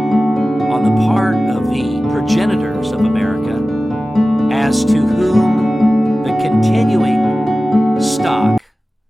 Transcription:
0.00 2.02 D3 medium
0.00 0.11 A3 medium
0.00 0.35 C#4 medium
0.00 0.58 F#4 medium
0.11 2.28 A3 medium
0.36 1.07 C#4 medium
0.60 1.31 F#4 medium
0.83 1.54 A2 medium
1.08 1.49 C#4 medium
1.32 1.50 F#4 medium
1.55 2.73 E2 medium
1.80 2.51 D4 medium
2.04 3.89 D3 medium
2.28 2.98 A3 medium
2.51 3.21 D4 medium
2.74 3.43 E2 medium
2.98 4.15 A3 soft
3.22 3.68 D4 medium
3.44 4.61 E2 medium
3.68 4.38 D4 medium
3.90 5.32 D3 medium
4.15 4.87 A3 medium
4.39 5.10 D4 medium
4.62 5.33 E2 medium
4.87 5.33 A3 medium
5.10 5.35 D4 medium
5.33 7.22 D3 medium
5.33 5.79 A3 medium
5.33 6.04 C#4 medium
5.33 5.57 F#4 medium
5.58 6.27 F#4 medium
5.80 7.72 A3 medium
6.05 6.75 C#4 medium
6.28 6.99 F#4 medium
6.52 7.24 A2 medium
6.77 7.95 C#4 medium
7.00 7.45 F#4 medium
7.23 8.58 D3 medium
7.47 8.18 F#4 medium
7.72 8.58 A3 medium
7.96 8.58 C#4 medium
8.19 8.58 F#4 medium
8.42 8.58 A2 medium

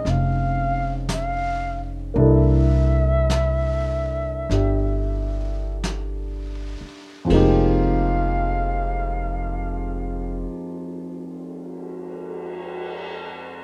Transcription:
0.00 2.15 C4 soft
0.00 2.16 C#4 soft
0.00 2.17 D#4 soft
0.00 2.17 G#4 soft
0.00 0.12 D#5 medium
0.05 2.11 F1 medium
0.05 brush sweep soft
0.05 snare soft
0.10 0.97 F5 medium
1.09 brush sweep soft
1.09 snare soft
1.09 hi-hat pedal medium
1.14 1.95 F5 medium
2.14 4.46 C2 medium
2.14 7.29 A#3 soft
2.14 4.48 D4 soft
2.14 7.30 E4 soft
2.14 brush sweep soft
2.19 7.31 A4 medium
2.19 5.82 E5 medium
3.30 brush sweep soft
3.30 snare soft
3.30 hi-hat pedal soft
4.49 6.77 G1 medium
4.49 7.29 D4 soft
4.49 7.31 G4 soft
4.49 brush sweep soft
4.49 snare soft
5.84 brush sweep soft
5.84 snare soft
5.84 hi-hat pedal soft
6.81 muted upright bass stroke soft
7.25 10.42 F2 medium
7.25 10.44 F3 soft
7.29 10.44 F1 medium
7.29 10.46 G#3 soft
7.29 10.49 A#3 soft
7.29 kick soft
7.29 ride soft
7.34 10.51 D#4 soft
7.34 10.53 G4 medium
7.34 10.47 F5 medium
8.33 cymbal swell soft

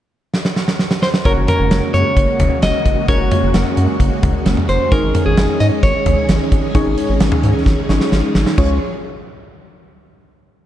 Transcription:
0.34 snare medium
0.45 snare medium
0.56 snare medium
0.68 snare medium
0.79 snare medium
0.91 snare medium
1.02 1.09 C5 medium
1.02 snare medium
1.14 snare loud
1.25 1.35 F#1 loud
1.25 4.88 C#3 medium
1.25 8.54 G#3 medium
1.25 4.88 A#3 medium
1.25 3.05 C#4 medium
1.25 4.88 F#4 medium
1.25 3.05 F#4 medium
1.25 3.05 A#4 medium
1.25 1.32 A#4 medium
1.25 3.05 C#5 medium
1.25 kick loud
1.25 closed hi-hat medium
1.37 1.47 F#1 loud
1.48 1.93 A#4 medium
1.48 closed hi-hat medium
1.48 mid tom medium
1.60 1.70 F#1 loud
1.71 1.81 F#1 loud
1.71 snare loud
1.71 closed hi-hat medium
1.94 2.04 F#2 loud
1.94 2.62 C#5 medium
1.94 closed hi-hat medium
2.17 2.27 F#1 loud
2.17 kick medium
2.17 closed hi-hat medium
2.40 2.50 F#1 loud
2.40 closed hi-hat medium
2.40 mid tom loud
2.62 2.73 F#1 loud
2.62 3.08 D#5 loud
2.62 snare loud
2.62 closed hi-hat medium
2.86 2.96 F#1 loud
2.86 kick medium
2.86 closed hi-hat medium
3.08 3.19 F#1 loud
3.08 4.88 C#4 medium
3.08 4.88 F#4 medium
3.08 4.88 A#4 medium
3.08 4.88 C#5 medium
3.08 3.51 C#5 medium
3.08 kick loud
3.08 closed hi-hat medium
3.20 3.30 F#1 medium
3.31 closed hi-hat medium
3.31 mid tom medium
3.43 3.53 F#1 medium
3.54 3.65 F#1 loud
3.54 snare loud
3.54 closed hi-hat medium
3.77 3.87 F#2 loud
3.77 closed hi-hat medium
4.00 4.10 F#1 loud
4.00 kick medium
4.00 closed hi-hat medium
4.23 4.33 F#1 loud
4.23 kick medium
4.23 closed hi-hat medium
4.23 mid tom medium
4.46 4.56 F#1 loud
4.46 snare loud
4.46 closed hi-hat medium
4.57 mid tom medium
4.69 4.79 F#1 loud
4.69 4.92 C5 medium
4.69 closed hi-hat medium
4.92 5.02 G#1 loud
4.92 8.54 D#3 medium
4.92 8.54 C#4 medium
4.92 6.71 C#4 medium
4.92 6.71 D#4 medium
4.92 6.71 G#4 medium
4.92 8.55 G#4 medium
4.92 5.24 A#4 medium
4.92 6.71 C#5 medium
4.92 kick loud
4.92 closed hi-hat medium
5.03 5.13 G#1 loud
5.15 closed hi-hat medium
5.15 mid tom medium
5.26 5.36 G#1 medium
5.26 5.58 G#4 medium
5.37 5.48 G#1 loud
5.37 snare loud
5.37 closed hi-hat medium
5.60 5.71 G#2 loud
5.60 5.67 D#5 loud
5.60 closed hi-hat medium
5.83 5.93 G#1 loud
5.83 8.08 C#5 medium
5.83 kick loud
5.83 closed hi-hat medium
6.06 6.16 G#1 loud
6.06 closed hi-hat medium
6.06 mid tom loud
6.29 6.39 G#1 loud
6.29 snare loud
6.29 closed hi-hat medium
6.52 6.62 G#1 loud
6.52 kick loud
6.52 closed hi-hat medium
6.75 6.85 G#1 loud
6.75 7.87 C#4 medium
6.75 7.87 D#4 medium
6.75 7.87 G#4 medium
6.75 7.87 C#5 medium
6.75 kick loud
6.75 closed hi-hat medium
6.86 6.96 G#1 loud
6.98 closed hi-hat medium
7.09 7.19 G#1 loud
7.20 7.31 G#1 loud
7.20 snare loud
7.20 closed hi-hat medium
7.32 mid tom loud
7.43 7.54 G#2 loud
7.43 closed hi-hat medium
7.66 7.76 G#1 loud
7.66 kick loud
7.66 snare medium
7.89 7.99 G#1 loud
7.89 8.57 C#4 medium
7.89 8.58 D#4 medium
7.89 8.57 G#4 medium
7.89 8.57 C#5 medium
7.89 snare medium
8.01 snare medium
8.12 8.22 G#1 medium
8.12 snare medium
8.35 8.45 G#1 loud
8.35 snare loud
8.46 snare medium
8.58 8.79 C#2 loud
8.58 8.79 F3 medium
8.58 8.80 G#3 medium
8.58 8.79 C#4 medium
8.58 8.80 C#4 medium
8.58 8.79 F4 medium
8.58 8.79 G#4 medium
8.58 8.79 C#5 medium
8.58 kick loud
8.58 crash medium

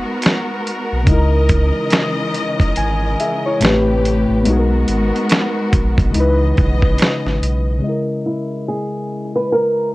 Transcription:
0.00 1.03 G#3 medium
0.00 1.04 G#3 medium
0.00 1.04 B3 medium
0.00 1.05 B3 medium
0.00 1.04 D#4 medium
0.00 1.04 F#4 medium
0.00 1.05 F#4 medium
0.00 1.06 A#4 medium
0.00 3.57 A#4 medium
0.22 finger snap medium
0.22 snare loud
0.22 closed hi-hat medium
0.67 closed hi-hat medium
0.92 1.07 B1 medium
1.03 1.72 C#2 loud
1.03 3.55 C#3 medium
1.03 3.56 G#3 medium
1.03 kick loud
1.03 closed hi-hat medium
1.08 3.59 C#3 medium
1.08 3.59 E3 medium
1.08 2.73 D#4 medium
1.08 2.75 E4 medium
1.08 3.59 D#5 medium
1.13 2.76 A#4 medium
1.49 kick medium
1.49 closed hi-hat medium
1.90 finger snap medium
1.90 snare loud
1.90 closed hi-hat medium
2.34 closed hi-hat medium
2.60 kick medium
2.60 closed hi-hat soft
2.76 3.16 G#1 loud
2.76 3.17 G#5 medium
2.76 closed hi-hat medium
3.20 3.44 G#4 medium
3.20 3.44 E5 medium
3.20 closed hi-hat medium
3.46 3.86 E4 medium
3.46 3.85 C#5 medium
3.60 4.26 A1 loud
3.60 4.45 A2 medium
3.60 4.45 C3 medium
3.60 4.45 A3 medium
3.60 4.46 C4 medium
3.60 4.45 G4 medium
3.60 4.47 G4 medium
3.60 4.45 B4 medium
3.60 finger snap medium
3.60 closed hi-hat medium
3.65 4.47 B4 medium
3.65 snare loud
4.05 closed hi-hat medium
4.30 4.44 A1 medium
4.42 6.11 G#3 medium
4.42 6.13 G#3 medium
4.42 6.09 B3 medium
4.42 6.13 B3 medium
4.42 6.13 F#4 medium
4.42 6.13 A#4 medium
4.42 closed hi-hat medium
4.46 4.85 B1 loud
4.46 6.12 D#4 medium
4.46 6.13 F#4 medium
4.52 4.57 G#4 medium
4.59 6.18 A#4 medium
4.88 5.12 G#1 loud
4.88 closed hi-hat medium
5.16 closed hi-hat soft
5.29 finger snap medium
5.29 snare loud
5.29 closed hi-hat medium
5.73 6.12 A#1 loud
5.73 kick medium
5.73 closed hi-hat medium
5.98 kick medium
5.98 closed hi-hat soft
6.10 7.77 C#3 medium
6.10 7.79 G#3 medium
6.14 6.54 C#2 loud
6.14 7.82 C#3 medium
6.14 7.82 E3 medium
6.14 7.82 B3 medium
6.14 7.80 D#4 medium
6.14 7.82 E4 medium
6.14 7.82 D#5 medium
6.14 closed hi-hat medium
6.20 7.83 B4 medium
6.57 6.82 B1 loud
6.57 kick medium
6.57 closed hi-hat medium
6.82 6.98 A#1 medium
6.82 kick medium
6.98 finger snap medium
6.98 snare loud
6.98 closed hi-hat medium
7.26 7.40 G#1 medium
7.26 snare soft
7.42 7.80 B1 medium
7.42 closed hi-hat medium
7.79 9.94 C#3 medium
7.79 9.94 G#3 medium
7.84 9.94 E4 medium
7.84 9.94 D#5 medium
7.89 9.94 A#4 medium
8.26 8.68 E4 medium
8.68 9.35 G#4 medium
9.36 9.52 B4 medium
9.52 9.94 A#4 medium

